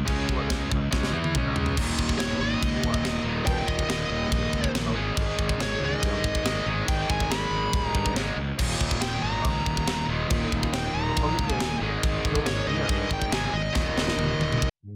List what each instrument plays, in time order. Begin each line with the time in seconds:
0.05 fingered electric bass C#2, distorted electric guitar C#3 G#3 C#4, kick, china
0.29 kick
0.50 kick, snare, china
0.71 fingered electric bass C#2, distorted electric guitar C#3 G#3, kick
0.91 fingered electric bass C#2, distorted electric guitar C#3 G#3 C#4, kick, snare
1.03 snare
1.12 fingered electric bass E2, distorted electric guitar E3 B3 E4
1.24 high tom
1.35 fingered electric bass C#2, distorted electric guitar C#3 G#3 C#4, kick, mid tom
1.56 floor tom
1.66 floor tom
1.76 fingered electric bass D#1, distorted electric guitar D#2 A#2 D#3, kick, crash, china
1.99 fingered electric bass D#1, kick
2.09 kick
2.17 fingered electric bass D#1, lead electric guitar C#5, snare, china
2.39 fingered electric bass G#1, lead electric guitar D#5
2.62 fingered electric bass C#2, kick, china
2.83 fingered electric bass D#1, kick
2.94 kick
3.02 fingered electric bass D#1, snare, china
3.24 fingered electric bass D#1, distorted electric guitar D#2 A#2 D#3
3.45 fingered electric bass D#1, distorted electric guitar D#2 A#2 D#3, lead electric guitar G5, kick, china
3.67 fingered electric bass D#1, lead electric guitar D#5, kick
3.79 kick
3.89 fingered electric bass D#1, lead electric guitar D#5, snare, china
4.10 fingered electric bass D#1
4.31 fingered electric bass A#1, kick, china
4.53 fingered electric bass C#2, kick
4.64 kick
4.73 fingered electric bass A#1, snare, china
4.93 fingered electric bass G#1, distorted electric guitar G#2 D#3 G#3
5.17 fingered electric bass G#1, kick, china
5.39 fingered electric bass G#1, kick
5.49 kick
5.59 fingered electric bass G#1, lead electric guitar C#5, snare, china
5.80 fingered electric bass C#2
5.85 lead electric guitar D#5
6.03 fingered electric bass G2, kick, china
6.24 fingered electric bass G#1, kick
6.35 kick
6.43 fingered electric bass G#1, distorted electric guitar G#2 D#3 G#3, snare, china
6.66 fingered electric bass G#1, distorted electric guitar G#2 D#3 G#3
6.88 fingered electric bass G#1, lead electric guitar G5, kick, china
7.10 fingered electric bass G#1, lead electric guitar G#5, kick
7.20 kick
7.30 fingered electric bass G#1, lead electric guitar B5, snare, china
7.51 fingered electric bass G#1
7.73 fingered electric bass D#1, kick, china
7.86 lead electric guitar A#5
7.94 fingered electric bass G2, kick
8.06 kick
8.14 fingered electric bass G#1, distorted electric guitar G#2 D#3 G#3, snare, china
8.36 fingered electric bass C#2
8.58 fingered electric bass D#1, distorted electric guitar D#2 A#2 D#3, kick, crash, china
8.80 fingered electric bass D#1, kick
8.91 kick
9.01 fingered electric bass D#1, lead electric guitar G5, snare, china
9.22 fingered electric bass G#1, lead electric guitar A#5
9.45 fingered electric bass C#2, kick, china
9.66 fingered electric bass D#1, kick
9.77 kick
9.87 fingered electric bass D#1, snare, china
10.08 fingered electric bass D#1, distorted electric guitar D#2 A#2 D#3
10.30 fingered electric bass D#1, distorted electric guitar D#2 A#2 D#3, kick, china
10.52 fingered electric bass D#1, kick
10.63 kick
10.72 fingered electric bass D#1, lead electric guitar G5, snare, china
10.94 fingered electric bass D#1, lead electric guitar A#5
11.16 fingered electric bass A#1, kick, china
11.39 fingered electric bass C#2, kick
11.50 lead electric guitar G#5, kick
11.59 fingered electric bass D#1, snare, china
11.79 fingered electric bass G#1, distorted electric guitar G#2 D#3 G#3
12.03 fingered electric bass G#1, kick, china
12.24 fingered electric bass G#1, kick
12.35 kick
12.45 fingered electric bass G#1, lead electric guitar C#5, snare, china
12.67 fingered electric bass C#2, lead electric guitar D#5
12.89 fingered electric bass G2, lead electric guitar D#5, kick, china
13.10 fingered electric bass G#1, lead electric guitar G5, kick
13.22 kick
13.30 fingered electric bass G#1, distorted electric guitar G#2 D#3 G#3, lead electric guitar G#5, snare, china
13.53 fingered electric bass G#1, lead electric guitar D#5
13.72 fingered electric bass D#1, distorted electric guitar D#2 A#2 D#3, kick, snare
13.95 fingered electric bass D#1, snare
14.08 snare
14.17 fingered electric bass D#1, high tom
14.39 fingered electric bass D#1, high tom
14.52 mid tom
14.62 fingered electric bass A#1, kick, mid tom